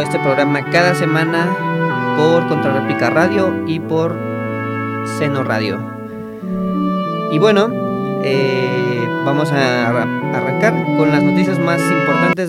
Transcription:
0.03 D3 F#4 A4
0.34 C#3
0.65 D3 F#4 A4
1.28 E3 G3 B4
1.60 E3
1.91 B2 B3 G4
2.54 A2 E4 B4
2.85 C#5
3.17 G2 B4
3.82 A2 A3 A4 C#5
4.15 B3
4.48 C#4
5.12 C#4
5.45 B3
5.77 A3
6.09 A3
6.42 F#3 A3 D5
6.74 D4
7.05 E3 A3
7.37 D3
7.69 B2 G3 D5
8.01 C#3
8.32 D3 F#3 B4
8.64 D3
8.95 E3 B4
9.59 B2 C#5
9.90 E3 B4
10.21 D3 F#3 A4
10.53 E3
10.84 D3 D4 A4
11.16 F#3
11.47 C#3 C#4 C#5
11.78 E3 A4
12.09 E3 B3 E4

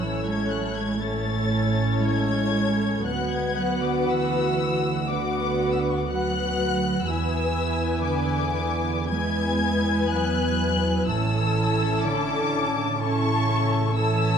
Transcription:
Already playing: A1
0.00 E3 C#4 E4 A4 C#5 E6
0.26 G#3 G#6
0.50 F#3 F#6
0.75 G#3 G#6
1.00 A3 C#4 E4 A4 C#5 A6
2.01 G#3 G#6
3.04 D2 F#3 B3 F#4 B4 F#5 F#6
3.30 G#3 G#6
3.56 F#3 F#6
3.82 D3 D6
4.07 E3 E6
5.08 D3 B3 F#4 B4 F#5 D6
5.72 E6
5.81 D6
5.90 C#6
5.98 D6
6.07 F#3 B3 F#4 B4 F#5 F#6
7.05 E2 E3 B3 E4 B4 G#5 E6
8.02 D3 D6
9.09 G#3 B3 E4 B4 G#5 G#6
10.11 F#3 F#6
11.07 A1 E3 C#4 E4 A4 A5 E6
12.02 D3 D6
12.99 C#3 C#4 E4 A4 A5 C#6
13.95 E3 C#4 E4 A4 A5 E6

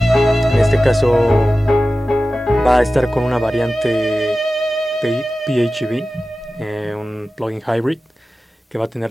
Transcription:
Already playing: C#4 E4 C#5 E5
0.00 A#1
0.14 C#4 E4 G#4 C#5
0.51 G#1 C#4 E4 G#4 C#5
0.75 C#4 E4 C#5
1.13 C#4 E4 C#5
1.28 G#1 C#4 E4 G#4 C#5
1.68 C#4 E4 G#4 C#5
2.08 C#4 E4 G#4 C#5
2.33 C#4 E4 C#5
2.46 B1 G#4 D#5
2.50 D#4 F#4
2.57 B4

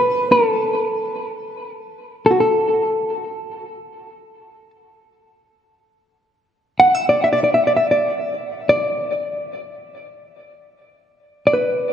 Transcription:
Already playing: B4
0.32 A4
2.26 A4
2.31 F#4
2.40 A4
6.80 F#5
6.95 E5
7.09 D5
7.24 E5
7.33 D5
7.44 D5
7.54 E5
7.67 D5
7.77 E5
7.91 D5
8.69 D5
11.47 D5
11.53 B4

